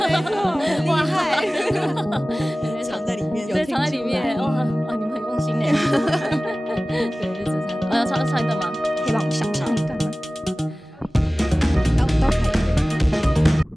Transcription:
0.08 D#3 A#3 D#4 F#4 D#5, closed hi-hat
0.31 closed hi-hat
0.44 F#3, closed hi-hat
0.54 C#4, closed hi-hat
0.66 F#3
0.77 D#3, closed hi-hat
0.90 closed hi-hat
1.00 D#3, closed hi-hat
1.13 closed hi-hat
1.23 D#5, closed hi-hat
1.36 closed hi-hat
1.47 D#5, closed hi-hat
1.59 D#5, closed hi-hat
1.70 D#3, closed hi-hat
1.82 closed hi-hat
1.93 closed hi-hat
2.05 G#3
2.15 C#3, closed hi-hat
2.28 A#3, closed hi-hat
2.39 D#3, closed hi-hat
2.62 D#3, closed hi-hat
2.74 closed hi-hat
2.85 closed hi-hat
2.98 closed hi-hat
3.08 F#3, closed hi-hat
3.20 D#3, closed hi-hat
3.31 A#3, closed hi-hat
3.44 closed hi-hat
3.54 F#3, closed hi-hat
3.67 closed hi-hat
3.77 D#3 A#3 D#4 F#4 D#5, closed hi-hat
4.00 closed hi-hat
4.12 F#3, closed hi-hat
4.23 C#4, closed hi-hat
4.36 F#3
4.46 D#3, closed hi-hat
4.59 closed hi-hat
4.69 D#3, closed hi-hat
4.82 closed hi-hat
4.92 D#5, closed hi-hat
5.05 closed hi-hat
5.16 closed hi-hat
5.28 closed hi-hat
5.38 D#3, closed hi-hat
5.51 closed hi-hat
5.62 closed hi-hat
5.73 G#3 D#5
5.84 C#3 D#5, closed hi-hat
5.97 A#3, closed hi-hat
6.08 D#3, closed hi-hat
6.31 D#3, closed hi-hat
6.43 closed hi-hat
6.54 closed hi-hat
6.66 closed hi-hat
6.77 F#3, closed hi-hat
6.89 D#3, closed hi-hat
6.99 A#3, closed hi-hat
7.12 closed hi-hat
7.22 F#3, closed hi-hat
7.35 closed hi-hat
7.46 D#3 A#3 D#4 F#4 D#5, closed hi-hat
7.69 closed hi-hat
7.81 F#3, closed hi-hat
7.92 C#4, closed hi-hat
8.05 F#3
8.15 D#3, closed hi-hat
8.28 closed hi-hat
8.38 D#3, closed hi-hat
8.51 closed hi-hat
8.61 D#5, closed hi-hat
8.74 closed hi-hat
8.84 D#5, closed hi-hat
8.96 D#5, closed hi-hat
9.08 D#3, closed hi-hat
9.20 closed hi-hat
9.31 closed hi-hat
9.43 G#3, closed hi-hat
9.54 C#3, closed hi-hat
9.66 A#3, closed hi-hat
9.76 D#3, closed hi-hat
9.99 D#3, closed hi-hat
10.13 closed hi-hat
10.23 closed hi-hat
10.36 closed hi-hat
10.46 F#3, closed hi-hat
10.59 D#3, closed hi-hat
11.15 D#1 D#3, kick, closed hi-hat, ride, sub drop
11.39 A#3 D#4 F#4 D#5, snare, closed hi-hat, ride
11.51 D#2 F#3, closed hi-hat
11.62 C#4, snare, clap, closed hi-hat, ride
11.74 F#3 A#3 D#4 F#4 D#5, kick
11.85 A#1 D#3, closed hi-hat, ride
11.98 kick, closed hi-hat
12.07 D#3, closed hi-hat, ride
12.20 D#1 A#3 D#4 F#4 D#5
12.31 D#5, closed hi-hat, ride
12.44 closed hi-hat
12.54 D#1 A#3 D#4 F#4 D#5, snare, clap, closed hi-hat, ride
12.77 D#3, closed hi-hat, ride
12.90 A#3 D#4 F#4 D#5, closed hi-hat, ride
13.00 D#1, kick, closed hi-hat, ride
13.12 G#3 D#5, snare
13.23 C#3 A#3 D#4 F#4 D#5, kick, closed hi-hat, ride
13.35 D#2 A#3, closed hi-hat, ride
13.45 D#3, snare, clap, closed hi-hat, ride
13.59 A#3 D#4 F#4 D#5, kick

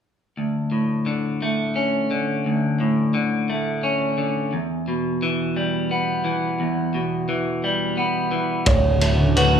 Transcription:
0.37 D2
0.71 A2
1.06 D3
1.42 A3
1.76 C#4
2.11 D3
2.46 D2
2.80 A2
3.14 D3
3.50 A3
3.83 C#4
4.18 D3
4.53 E2
4.88 B2
5.22 E3
5.56 G3
5.91 B3
6.25 E3
6.60 E2
6.94 B2
7.29 E3
7.64 G3
7.97 B3
8.31 E3
8.65 D1 D2 C#3 D3 F#3 A3 F#4 C#5, kick, ride
9.01 A3, ride
9.36 F#4 B4, ride

